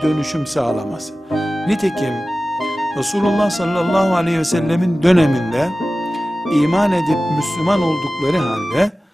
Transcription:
0.00 1.27 D#2 medium
0.00 1.27 D#3 medium
0.00 0.02 C4 medium
0.00 0.46 C4 medium
0.00 0.02 D#4 medium
0.00 0.46 D#4 medium
0.00 0.03 G4 medium
0.00 0.47 G4 medium
0.00 0.03 D#5 medium
0.00 0.68 D#5 medium
0.00 0.47 D#5 medium
0.67 1.11 C4 medium
0.67 1.11 D#4 medium
0.67 1.12 G4 medium
0.67 1.12 D#5 medium
1.30 3.19 G#1 medium
1.30 3.20 G#2 medium
1.30 1.75 C4 medium
1.30 1.75 D#4 medium
1.30 1.75 G#4 medium
1.30 1.75 D#5 medium
1.34 1.67 G5 medium
1.65 2.30 G#5 medium
1.94 2.39 C4 medium
1.94 2.39 D#4 medium
1.94 2.39 G#4 medium
1.94 2.40 D#5 medium
2.29 2.60 A#5 medium
2.58 3.03 C4 medium
2.58 3.03 D#4 soft
2.58 3.04 G#4 medium
2.58 3.04 D#5 medium
2.58 2.75 C6 loud
2.77 2.94 A#5 medium
2.92 3.22 G#5 medium
3.23 4.48 A#1 medium
3.23 4.48 A#2 medium
3.23 3.67 A#3 medium
3.23 3.68 D#4 medium
3.23 3.68 F4 medium
3.23 3.69 D#5 medium
3.23 3.57 G#5 medium
3.55 4.52 F5 medium
3.87 4.32 A#3 medium
3.87 4.32 D#4 medium
3.87 4.32 F4 medium
3.87 4.32 D#5 medium
4.52 5.13 A#1 medium
4.52 5.13 A#2 medium
4.52 4.96 A#3 medium
4.52 4.96 D4 medium
4.52 4.97 F4 medium
4.52 4.97 D5 medium
5.16 7.05 A#1 medium
5.16 7.05 A#2 medium
5.16 5.61 A#3 medium
5.16 5.61 D4 medium
5.16 5.61 F4 medium
5.16 5.61 C5 medium
5.16 5.47 G#5 medium
5.51 6.43 A#5 medium
5.80 6.25 A#3 medium
5.80 6.25 D4 medium
5.80 6.26 F4 medium
5.80 6.26 C5 medium
6.45 6.90 A#3 medium
6.45 6.89 D4 medium
6.45 6.90 F4 soft
6.45 6.90 C5 medium
6.45 6.63 D6 medium
6.61 6.80 C6 medium
6.78 7.12 A#5 medium
7.09 8.88 A1 medium
7.09 8.88 A2 medium
7.09 7.54 A3 medium
7.09 7.54 C4 medium
7.09 7.54 F4 medium
7.09 7.54 C5 medium
7.09 7.43 A5 medium
7.42 8.41 C6 loud
7.73 8.18 A3 medium
7.73 8.18 C4 medium
7.73 8.18 F4 soft
7.73 8.19 C5 medium
8.38 8.82 A3 medium
8.38 8.83 C4 medium
8.38 8.83 F4 medium
8.38 8.83 C5 medium
8.38 8.59 D#6 loud
8.57 8.74 D6 medium
8.72 8.88 C6 loud

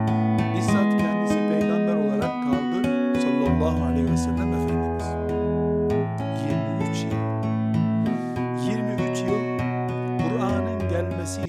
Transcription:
0.00 0.76 A2 medium
0.00 0.37 A3 medium
0.00 0.76 C#4 medium
0.07 2.22 B3 medium
0.38 0.68 A3 medium
0.68 0.98 G#3 medium
0.99 2.22 G#3 medium
1.30 1.60 D#4 medium
1.61 2.29 D#4 medium
2.22 3.77 B3 medium
2.53 3.52 F#4 medium
2.84 3.52 C#4 medium
3.15 4.37 B4 medium
3.46 4.67 E2 medium
3.77 5.98 B3 soft
4.07 5.29 E3 soft
4.37 5.98 G#4 soft
4.68 5.91 E2 medium
4.99 5.98 G#3 soft
5.29 6.50 E3 soft
5.90 7.10 A2 medium
6.20 8.12 C#4 soft
6.50 7.73 E3 medium
6.80 8.12 A4 soft
7.11 8.04 A2 medium
7.43 8.12 A3 soft
7.74 8.12 E3 medium
8.06 8.35 B2 medium
8.36 9.58 B2 medium
8.67 10.58 D#4 soft
8.98 10.19 F#3 medium
9.28 11.45 F#4 medium
9.59 10.51 B2 medium
9.89 10.58 B3 soft
10.19 11.42 F#3 medium
10.49 10.79 F#2 medium
10.80 11.45 F#2 medium
11.11 11.45 C#4 soft

